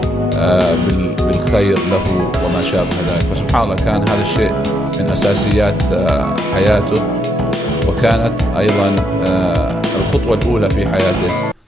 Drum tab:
CC |----------------|x---------------|----------------|----------------|
HH |x-x-x-x-xxxxx-o-|x-x-x-x-x-x-x-x-|x-x-x-x-x-x-x-x-|x-x-x-x-x-x-x-x-|
TB |----------------|----x-------x---|----x-------x---|----x-------x---|
SD |----o-------o---|----o-------o---|----o-------o---|----o-------o---|
BD |o-----o-o-o-----|o-----o-o-o---o-|------o-o-o---o-|------o-o-o---o-|

CC |----------------|
HH |x-x-x-x-x-x-x-o-|
TB |----x-------x---|
SD |----o-------o---|
BD |--o---o-o-o-----|